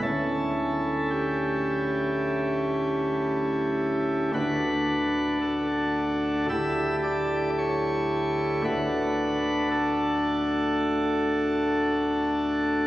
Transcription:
<<
  \new Staff \with { instrumentName = "Pipe organ" } { \time 4/4 \key d \major \tempo 4 = 56 a'4 g'2. | b'4 a'4 e''8 d''8 cis''4 | b'4 a'2. | }
  \new Staff \with { instrumentName = "Pipe organ" } { \time 4/4 \key d \major <d,, d, a cis' e'>1 | <d,, d, a d' fis'>2 <d,, d, a e' g'>2 | <d,, d, a d' fis'>1 | }
>>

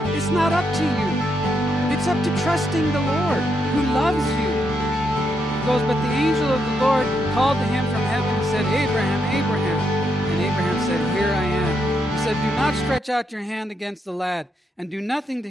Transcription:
<<
  \new Staff \with { instrumentName = "Twelve-string acoustic guitar" } { \time 4/4 \key g \major \tempo 4 = 130 <g b d' a'>8. <b d' a'>16 <g b d' a'>8 <g b d' a'>8. <b d' a'>16 <g b d' a'>8 <g b d' a'>16 <b d' a'>8 <b d' a'>16 | <g b d' a'>8. <b d' a'>16 <g b d' a'>8 <g b d' a'>8. <b d' a'>16 <g b d' a'>8 <g b d' a'>16 <b d' a'>8 <b d' a'>16 | <d g d' a'>8. <g d' a'>16 <d g d' a'>8 <d g d' a'>16 <g d' a'>8 <g d' a'>16 <d g d' a'>8 <d g d' a'>16 <g d' a'>8 <g d' a'>16 | <d g d' a'>8. <g d' a'>16 <d g d' a'>8 <d g d' a'>16 <g d' a'>8 <g d' a'>16 <d g d' a'>8 <d g d' a'>16 <g d' a'>8 <g d' a'>16 |
<g b d' a'>8. <b d' a'>16 <g b d' a'>8 <g b d' a'>8. <b d' a'>16 <g b d' a'>8 <g b d' a'>16 <b d' a'>8 <b d' a'>16 | <g b d' a'>8. <b d' a'>16 <g b d' a'>8 <g b d' a'>8. <b d' a'>16 <g b d' a'>8 <g b d' a'>16 <b d' a'>8 <b d' a'>16 | <d g d' a'>8. <g d' a'>16 <d g d' a'>8 <d g d' a'>8. <g d' a'>16 <d g d' a'>16 <g d' a'>16 <d g d' a'>16 <g d' a'>8 <g d' a'>16 | }
  \new Staff \with { instrumentName = "Overdriven electric guitar" } { \clef bass \time 4/4 \key g \major g8 g8 b8 g8 d'8 a'8 b8 g8 | g8 g8 b8 g8 d'8 a'8 b8 g8 | d8 d8 g8 d8 d'8 a'8 g8 d8 | d8 d8 g8 d8 d'8 a'8 g8 d8 |
g8 g8 b8 g8 d'8 a'8 b8 g8 | g8 g8 b8 g8 d'8 a'8 b8 g8 | d8 d8 g8 d8 d'8 a'8 g8 d8 | }
  \new Staff \with { instrumentName = "Picked electric bass" } { \clef bass \time 4/4 \key g \major g,,2 g,,4 g,,4 | g,,2 g,,4 g,,4 | d,2 d,4 d,4 | d,2 d,4 a,,8 g,,8 |
g,,2 g,,4 g,,4 | g,,2 g,,4 a,,4 | d,2 d,4 d,4 | }
>>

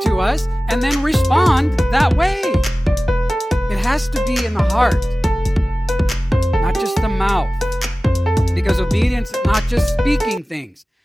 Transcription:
<<
  \new Staff \with { instrumentName = "Grand piano" } { \time 4/4 \key f \lydian \tempo 4 = 139 a'4. b'8 r8 c''8 a'4 | b'4. c''8 r8 d''8 b'8 a'8 | b'4. c''8 r8 d''8 b'4 | a'4. b'8 r8 c''8 a'8 g'8 |
a'4. b'8 r8 c''8 a'4 | b'4. c''8 r8 d''8 b'8 a'8 | }
  \new Staff \with { instrumentName = "808-style bass" } { \clef bass \time 4/4 \key f \lydian f,,2~ f,,8 f,8. f,8 a,,16 | e,,8 e,16 e,,8 r8 e,,8. e,,8 e,,8 r8 | e,,2 e,8 b,,8. e,,8. | f,,8 f,,16 f,,4 f,,8. f,8 e,,8 r8 |
f,,2~ f,,8 f,8. f,8 a,,16 | e,,8 e,16 e,,8 r8 e,,8. e,,8 e,,8 r8 | }
  \new DrumStaff \with { instrumentName = "Drums" } \drummode { \time 4/4 <hh bd>8. hh16 r8 <hh ss>16 hh16 <hc hh>8 bd16 hh16 r16 <hh bd>16 hh8 | <hh bd>8 hh16 bd16 r8 hh16 bd16 hc8 bd16 hh16 r8 hh16 hh16 | <hh bd>8. hh16 r8 hh16 hh16 hc8 bd16 hh16 r16 <hh bd>16 hh8 | <hh bd>8 hh16 bd16 r8 hh16 bd16 hc8 bd16 hh16 r8 hh16 hh16 |
<hh bd>8. hh16 r8 <hh ss>16 hh16 <hc hh>8 bd16 hh16 r16 <hh bd>16 hh8 | <hh bd>8 hh16 bd16 r8 hh16 bd16 hc8 bd16 hh16 r8 hh16 hh16 | }
>>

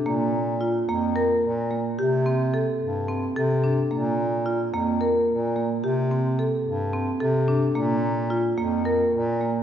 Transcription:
<<
  \new Staff \with { instrumentName = "Marimba" } { \time 7/8 \key bes \lydian \tempo 4 = 109 bes4 f'8 bes8 bes'4 bes8 | g'8 c'8 a'4 c'8 a'8 d'8 | bes4 f'8 bes8 bes'4 bes8 | g'8 c'8 a'4 c'8 a'8 d'8 |
bes4 f'8 bes8 bes'4 bes8 | }
  \new Staff \with { instrumentName = "Bass clarinet" } { \clef bass \time 7/8 \key bes \lydian bes,4. f,4 bes,4 | c4. g,4 c4 | bes,4. f,4 bes,4 | c4. g,4 c4 |
bes,4. f,4 bes,4 | }
>>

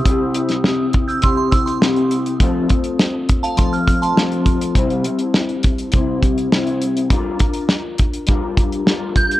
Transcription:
<<
  \new Staff \with { instrumentName = "Glockenspiel" } { \time 4/4 \key c \mixolydian \tempo 4 = 102 r1 | r1 | r1 | r2. r8 g'''8 | }
  \new Staff \with { instrumentName = "Synth bell" } { \time 4/4 \key c \mixolydian r4. r16 <e''' g'''>16 <c''' e'''>16 c'''16 <c''' e'''>16 c'''4~ c'''16 | r4. r16 <f'' a''>16 <a'' c'''>16 f'''16 f'''16 <a'' c'''>4~ <a'' c'''>16 | r1 | r1 | }
  \new Staff \with { instrumentName = "Clean electric guitar" } { \time 4/4 \key c \mixolydian <c c' e' g'>2 <c c' e' g'>4 <c c' e' g'>4 | <f a c' f'>8 <a c' f'>4. <f a c' f'>4 <f a c' f'>4 | <c g c' e'>8 <g c' e'>4. <c g c' e'>4 <c g c' e'>4 | <g d' f' bes'>8 <d' f' bes'>4. <g d' f' bes'>4 <g d' f' bes'>4 | }
  \new DrumStaff \with { instrumentName = "Drums" } \drummode { \time 4/4 <hh bd>8 hh16 <hh sn>16 sn8 <hh bd>16 hh16 <hh bd>8 <hh bd>16 hh16 sn16 hh16 hh16 hh16 | <hh bd>8 <hh bd>16 hh16 sn8 <hh bd>16 hh16 <hh bd>16 hh16 <hh bd>16 hh16 sn16 hh16 <hh bd>16 hh16 | <hh bd>16 hh16 hh16 hh16 sn16 hh16 <hh bd>16 hh16 <hh bd>8 <hh bd>16 hh16 sn16 hh16 hh16 hh16 | <hh bd>8 <hh bd>16 hh16 sn8 <hh bd>16 hh16 <hh bd>8 <hh bd>16 hh16 sn8 <hh bd>16 hh16 | }
>>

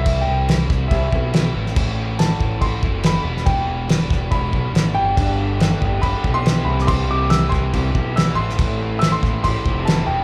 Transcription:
<<
  \new Staff \with { instrumentName = "Upright piano" } { \time 4/4 \key a \dorian \tempo 4 = 141 e''8 g''4 r8 e''4. r8 | r4 a''4 c'''4 b''4 | g''2 b''4. g''8~ | g''2 b''8. c'''8. b''16. d'''32 |
c'''8 d'''8 e'''8 c'''4 r8 e'''8 c'''8~ | c'''4 e'''16 c'''8. c'''4 a''8 g''8 | }
  \new Staff \with { instrumentName = "Overdriven electric guitar" } { \time 4/4 \key a \dorian <c e g c' e'>8 <g c' e'>8 <c e g c' e'>8 <g c' e'>8 <e g c' e'>8 <c e g c' e'>8 <e g c' e'>8 <a, e a c' e'>8 | <a, e a c' e'>8 <a c' e'>8 <a, e a c' e'>8 <a c' e'>8 <e a c' e'>8 <a, e a c' e'>8 <e a c' e'>8 <e, b, e g b e'>8 | <e, b, e g b e'>8 <e g b e'>8 <e, b, e g b e'>8 <e g b e'>8 <e g b e'>8 <e, b, e g b e'>8 <e g b e'>8 <e g b e'>8 | <g, d g b d' g'>8 <g b d' g'>8 <g, d g b d' g'>8 <g b d' g'>8 <g b d' g'>8 <g, d g b d' g'>8 <g b d' g'>8 <c e g c' e'>8 |
<c e g c' e'>8 <g c' e'>8 <c e g c' e'>8 <g c' e'>8 <e g c' e'>8 <c e g c' e'>8 <e g c' e'>8 <a, e a c' e'>8 | <a, e a c' e'>8 <a c' e'>8 <a, e a c' e'>8 <a c' e'>8 <e a c' e'>8 <a, e a c' e'>8 <e a c' e'>8 <e, b, e g b e'>8 | }
  \new Staff \with { instrumentName = "Overdriven electric guitar" } { \clef bass \time 4/4 \key a \dorian r1 | r1 | r1 | g,8 d8 e8 b8 g'8 b8 e8 c8 |
c8 e8 e4 g'4 e8 a,8 | a,8 e8 e8 c'8 g'8 c'8 e8 e,8 | }
  \new Staff \with { instrumentName = "Fingered electric bass" } { \clef bass \time 4/4 \key a \dorian c,8 c,4 c,8 c,8 b,,4 a,,8~ | a,,4. a,,8 a,,16 r16 fis,,4 e,,8~ | e,,8 e,,4 e,,8 e,,8 b,,8 a,,8 g,,8 | g,,4. g,,8 g,,16 r16 b,,4 c,8~ |
c,8 c,4 c,8 c,8 b,,4 a,,8~ | a,,4. a,,8 a,,16 r16 f,,4 e,,8 | }
  \new DrumStaff \with { instrumentName = "Drums" } \drummode { \time 4/4 <cymc bd>4 <cymc sn>8 <bd sn>8 <cymc bd>8 bd8 <cymc sn>8. sn16 | <cymc bd>4 <cymc sn>8 bd8 <cymc bd>8 bd8 <cymc sn>8. sn16 | <cymc bd>4 <cymc sn>8 <bd sn>8 <cymc bd>8 bd8 <cymc sn>4 | <cymc bd>4 <cymc sn>8 bd8 <cymc bd>8 bd8 <cymc sn>8. sn16 |
<cymc bd>4 <cymc sn>8 <bd sn>8 <cymc bd>8 bd8 <cymc sn>8. sn16 | <cymc bd>4 <cymc sn>8 <bd sn>8 <cymc bd>8 bd8 <cymc sn>4 | }
>>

